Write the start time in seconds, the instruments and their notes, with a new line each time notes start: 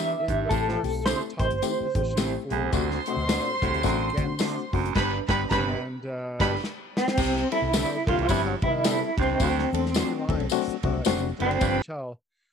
Already playing: fingered electric bass E3, reed electric piano B3 D4 E4 G4, clean electric guitar E5
0.28 fingered electric bass G#1, baritone saxophone G2, reed electric piano B3 D4 E4 G4, kick, closed hi-hat
0.49 fingered electric bass A1, baritone saxophone A2, reed electric piano A3 C4 E4 G4, clean electric guitar A4, kick, closed hi-hat, tambourine
0.69 snare
0.83 fingered electric bass B1, reed electric piano A3 C4 E4 G4, closed hi-hat
1.06 reed electric piano A3 C4 E4 A4, clean electric guitar C4 E4 G4 C5, snare, closed hi-hat, tambourine
1.39 fingered electric bass A1, reed electric piano A3 C4 E4 G4, clean electric guitar C5, kick, closed hi-hat
1.51 fingered electric bass G1, closed hi-hat
1.62 reed electric piano A3 C4 E4 G4, closed hi-hat, tambourine
1.80 muted fingered electric bass stroke
1.95 fingered electric bass A1, reed electric piano A3 C4 E4 G4, kick, closed hi-hat
2.17 reed electric piano A3 C4 E4 G4, clean electric guitar C4 E4 G4 C5, snare, closed hi-hat, tambourine
2.50 fingered electric bass B1, baritone saxophone E2, reed electric piano A3 C4 E4 A4, closed hi-hat
2.72 fingered electric bass D2, baritone saxophone D2, reed electric piano A3 C4 D4 F#4, violin section C5 C6, kick, closed hi-hat, tambourine
2.91 snare
3.06 reed electric piano A3 C4 D4 F#4, closed hi-hat
3.17 fingered electric bass D2
3.28 clean electric guitar A3 D4 F#4 C5, reed electric piano A3 C4 D4 F#4, snare, closed hi-hat, tambourine
3.62 fingered electric bass C2, baritone saxophone A2, reed electric piano A3 C4 D4 F#4, kick, closed hi-hat
3.73 fingered electric bass D2, closed hi-hat
3.83 fingered electric bass A1, baritone saxophone F#2, reed electric piano A3 C4 D4 F#4, kick, closed hi-hat, tambourine
4.17 fingered electric bass D3, reed electric piano A3 C4 D4 F#4, kick, closed hi-hat
4.39 clean electric guitar A3 D4 F#4 C5, reed electric piano A3 C4 D4 F#4, snare, closed hi-hat, tambourine
4.73 fingered electric bass F#1, baritone saxophone F#2, reed electric piano A3 C4 D4 F#4, kick, open hi-hat
4.85 closed hi-hat
4.95 fingered electric bass G1, baritone saxophone G2, reed electric piano G3 B3 D4 G4, clean electric guitar B3 D4 G4 B4, violin section B4 B5, kick, snare, crash
5.28 fingered electric bass G1, baritone saxophone G2, reed electric piano G3 B3 D4 G4, clean electric guitar B3 D4 G4 B4, violin section B4 B5, kick, snare
5.50 fingered electric bass G1, baritone saxophone G2, reed electric piano G3 B3 D4 G4, clean electric guitar B3 D4 G4 B4, violin section B4 B5, kick, snare
6.39 fingered electric bass G1, baritone saxophone G2, reed electric piano G3 B3 D4 G4 G5, clean electric guitar B3 D4 G4 B4, violin section B4 B5, kick, snare, crash
6.64 snare
6.97 clean electric guitar C4, snare
7.08 snare
7.17 fingered electric bass C2, baritone saxophone C3, reed electric piano G3 B3 C4 E4 G4, kick, crash, tambourine
7.36 snare
7.52 reed electric piano G3 B3 C4 E4 A4, clean electric guitar E4, ride
7.62 fingered electric bass C2
7.73 reed electric piano G3 B3 C4 E4 A4, clean electric guitar B3 E4 G4 B4, snare, ride, tambourine
8.07 fingered electric bass B1, baritone saxophone A2, reed electric piano G3 B3 C4 E4 G4, clean electric guitar F4, kick, ride
8.18 fingered electric bass C2, ride
8.28 fingered electric bass G1, baritone saxophone G2, reed electric piano G3 B3 C4 E4 G4, clean electric guitar E4, kick, ride, tambourine
8.62 fingered electric bass C3, reed electric piano G3 B3 C4 E4 G4, clean electric guitar E4, kick, ride
8.84 reed electric piano G3 B3 C4 E4 A4, clean electric guitar B3 E4 G4 B4, snare, ride, tambourine
9.18 fingered electric bass C#2, baritone saxophone G2, reed electric piano G3 B3 C4 E4 G4, clean electric guitar C4, kick, ride
9.40 baritone saxophone D2, fingered electric bass D2, reed electric piano F#3 A3 C4 D4 F#4, kick, ride, tambourine
9.59 snare
9.73 fingered electric bass E2, reed electric piano F#3 A3 C4 D4 A4, ride
9.86 snare
9.94 reed electric piano F#3 A3 C4 D4 F#4, clean electric guitar A3 D4 F#4 C5, snare, ride, tambourine
10.29 fingered electric bass D2, reed electric piano F#3 A3 C4 D4 A4, kick, ride
10.39 fingered electric bass B1, ride
10.50 reed electric piano F#3 A3 C4 D4 F#4, ride, tambourine
10.67 muted fingered electric bass stroke
10.83 fingered electric bass C2, reed electric piano F#3 A3 C4 D4 F#4, kick, ride
11.05 fingered electric bass F1, reed electric piano F#3 A3 C4 D4 F#4, clean electric guitar A3 D4 F#4 C5, snare, ride, tambourine
11.39 fingered electric bass F#1, baritone saxophone D2, reed electric piano F#3 A3 C4 D4 E4, clean electric guitar C4, ride
11.51 ride
11.61 fingered electric bass G1, baritone saxophone G2, reed electric piano F3 G3 B3 D4 F4, violin section B4 B5, kick, ride, tambourine